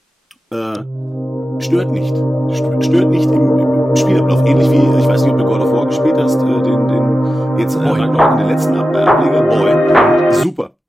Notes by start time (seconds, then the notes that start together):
0.76 C3, shaker
0.95 D#4
1.05 C4
1.11 shaker
1.19 A#4
1.42 shaker
1.64 shaker
1.76 D5
1.99 shaker
2.07 shaker
2.51 shaker
2.87 shaker
3.17 shaker
3.39 shaker
3.75 shaker
3.82 shaker
4.26 shaker
4.62 shaker
4.92 shaker
5.14 shaker
5.50 shaker
5.57 shaker
6.01 shaker
6.37 shaker
6.67 shaker
6.89 shaker
7.25 shaker
7.33 shaker
7.76 D#3, shaker
7.97 F4
8.09 D#5, shaker
8.20 clap
8.26 G4
8.42 shaker
8.64 shaker
9.00 shaker
9.08 clap, shaker
9.52 shaker
9.88 shaker
9.96 clap
10.18 shaker
10.40 shaker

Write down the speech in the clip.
äh, stört nicht. St- Stört nicht im, im Spielablauf. Ähnlich wie, ich weiß nicht, ob du God of War gespielt hast, äh, den, den jetzt äh, Boy. Ragnarok und den letzten Ab äh, Ableger, Boy. Mhm. Super.